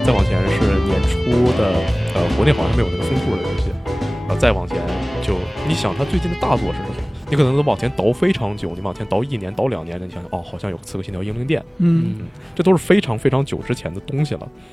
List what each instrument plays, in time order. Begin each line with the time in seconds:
0.04 fingered electric bass B1, honky-tonk piano E4 F#4 A4 C5, lead electric guitar C5, snare, closed hi-hat
0.19 fingered electric bass A1, kick, closed hi-hat
0.46 fingered electric bass A1, clean electric guitar A2 G3 C#4 E4, honky-tonk piano C#4 E4 G4 B4, lead electric guitar G4, snare, closed hi-hat
0.61 fingered electric bass C#2, clean electric guitar A2 G3 C#4 E4, snare, closed hi-hat
0.89 fingered electric bass C#2, honky-tonk piano C#4 E4 G4 B4, lead electric guitar A4, snare, closed hi-hat
1.03 fingered electric bass E2, kick, closed hi-hat
1.31 fingered electric bass E2, clean electric guitar A2 G3 C#4 E4, honky-tonk piano C#4 E4 G4 B4, snare, closed hi-hat
1.45 fingered electric bass E2, clean electric guitar A2 G3 C#4 E4, lead electric guitar C#5 E5, snare, closed hi-hat
1.64 lead electric guitar C#5 E5
1.74 fingered electric bass E2, honky-tonk piano C#4 E4 G4 B4, lead electric guitar C#5 E5, snare, closed hi-hat
1.87 fingered electric bass A1, lead electric guitar A4 C5, kick, snare, closed hi-hat
2.04 lead electric guitar A4 C5
2.16 fingered electric bass A1, clean electric guitar A2 G3 C#4 E4, honky-tonk piano C#4 E4 G4 C#5, lead electric guitar A4 C5, snare, closed hi-hat
2.30 fingered electric bass C#2, clean electric guitar A2 G3 C#4 E4, lead electric guitar C#4 A4, snare, closed hi-hat
2.46 lead electric guitar C#4 A4
2.58 fingered electric bass C#2, honky-tonk piano C#4 E4 G4 B4, lead electric guitar C#4 A4, snare, closed hi-hat
2.73 fingered electric bass E2, lead electric guitar A4, kick, snare, closed hi-hat
3.00 fingered electric bass E2, clean electric guitar A2 G3 C#4 E4, honky-tonk piano C#4 E4 G4 B4, snare, closed hi-hat
3.15 fingered electric bass E2, clean electric guitar A2 G3 C#4 E4, snare, closed hi-hat
3.44 fingered electric bass F#1, honky-tonk piano C#4 E4 G4 B4, snare, closed hi-hat
3.58 fingered electric bass E1, kick, closed hi-hat
3.85 fingered electric bass E1, clean electric guitar E3 B3 D4 G#4, honky-tonk piano D4 F#4 G#4 B4, snare, closed hi-hat
4.00 fingered electric bass G#1, clean electric guitar E3 B3 D4 G#4, snare, closed hi-hat
4.28 fingered electric bass G#1, honky-tonk piano D4 F#4 G#4 D5, snare, closed hi-hat
4.43 fingered electric bass B1, kick, snare
4.70 fingered electric bass B1, clean electric guitar E3 B3 D4 G#4, honky-tonk piano D4 F#4 G#4 B4, snare
4.85 fingered electric bass B1, clean electric guitar E3 B3 D4 G#4, lead electric guitar C5 E5, snare
5.01 lead electric guitar C5 E5, snare
5.13 fingered electric bass B1, honky-tonk piano D4 F#4 G#4 B4, lead electric guitar C5 E5
5.28 fingered electric bass E1, lead electric guitar G#4 C5, kick, closed hi-hat
5.45 lead electric guitar G#4 C5
5.56 fingered electric bass E1, clean electric guitar E3 B3 D4 G#4, honky-tonk piano D4 F#4 G#4 D5, lead electric guitar G#4 C5, snare, closed hi-hat
5.70 fingered electric bass G#1, clean electric guitar E3 B3 D4 G#4, lead electric guitar E4 G4, snare, closed hi-hat
5.88 lead electric guitar E4 G4
5.99 fingered electric bass G#1, honky-tonk piano D4 F#4 G#4 C#5, lead electric guitar E4 G4, snare, closed hi-hat
6.13 fingered electric bass B1, kick, closed hi-hat
6.17 lead electric guitar G#4
6.41 fingered electric bass B1, clean electric guitar E3 B3 D4 G#4, honky-tonk piano D4 F#4 G#4 C#5, snare, closed hi-hat
6.55 fingered electric bass B1, clean electric guitar E3 B3 D4 G#4, snare, closed hi-hat
6.84 fingered electric bass B1, honky-tonk piano D4 F#4 G#4 B4, snare, closed hi-hat
6.98 fingered electric bass E1, kick, closed hi-hat
7.27 fingered electric bass E1, clean electric guitar E3 B3 D4 G#4, honky-tonk piano D4 F#4 G#4 B4, snare, closed hi-hat
7.41 fingered electric bass G#1, clean electric guitar E3 B3 D4 G#4, lead electric guitar C5, snare, closed hi-hat
7.69 fingered electric bass G#1, honky-tonk piano D4 F#4 G#4 B4, lead electric guitar D5, snare, closed hi-hat
7.84 fingered electric bass B1, lead electric guitar E5, kick, snare, closed hi-hat
8.01 lead electric guitar G5
8.12 fingered electric bass B1, clean electric guitar E3 B3 D4 G#4, honky-tonk piano D4 F#4 G#4 B4, lead electric guitar C6, snare, closed hi-hat
8.26 fingered electric bass B1, clean electric guitar E3 B3 D4 G#4, snare, closed hi-hat
8.43 lead electric guitar B5
8.55 fingered electric bass E2, honky-tonk piano D4 F#4 G#4 B4, snare, closed hi-hat
8.70 fingered electric bass D2, kick, closed hi-hat
8.98 fingered electric bass D2, clean electric guitar D3 C4 F#4 A4, honky-tonk piano E4 F#4 A4 C5, snare, closed hi-hat
9.12 fingered electric bass F#2, clean electric guitar D3 C4 F#4 A4, electric slide guitar D5, snare, closed hi-hat
9.40 fingered electric bass F#2, honky-tonk piano E4 F#4 A4 C5, snare, closed hi-hat
9.55 fingered electric bass A2, kick, snare, closed hi-hat
9.59 electric slide guitar C5
9.73 electric slide guitar A4
9.82 fingered electric bass A2, clean electric guitar D3 C4 F#4 A4, honky-tonk piano E4 F#4 A4 D5, snare, closed hi-hat
9.87 electric slide guitar C5
9.96 fingered electric bass A2, clean electric guitar D3 C4 F#4 A4, snare, closed hi-hat
10.01 electric slide guitar D5
10.25 fingered electric bass A2, honky-tonk piano E4 F#4 A4 C5, snare, closed hi-hat
10.39 fingered electric bass A1, kick, closed hi-hat
10.68 fingered electric bass A1, clean electric guitar A2 G3 C#4 E4, honky-tonk piano E4 G4 B4 C#5, snare, closed hi-hat
10.82 fingered electric bass C#2, clean electric guitar A2 G3 C#4 E4, lead electric guitar C5, snare, closed hi-hat
11.11 fingered electric bass C#2, honky-tonk piano E4 G4 B4 E5, lead electric guitar C5, snare, closed hi-hat
11.25 fingered electric bass E2, lead electric guitar E5, kick, closed hi-hat
11.42 lead electric guitar G5
11.52 fingered electric bass E2, clean electric guitar A2 G3 C#4 E4, honky-tonk piano E4 G4 B4 C#5, snare, closed hi-hat
11.57 lead electric guitar C6
11.67 fingered electric bass E2, clean electric guitar A2 G3 C#4 E4, snare, closed hi-hat
11.85 lead electric guitar A5
11.96 fingered electric bass E2, honky-tonk piano E4 G4 B4 E5, kick, snare, closed hi-hat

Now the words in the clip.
再往前是年初的，呃，国内好像还没有那个风兔的游戏。然后再往前就，你想他最近的大作是什么？你可能都往前倒非常久，你往前倒一年、倒两年，你想想，哦，好像有《刺客信条：英灵殿》，嗯嗯，这都是非常非常久之前的东西了。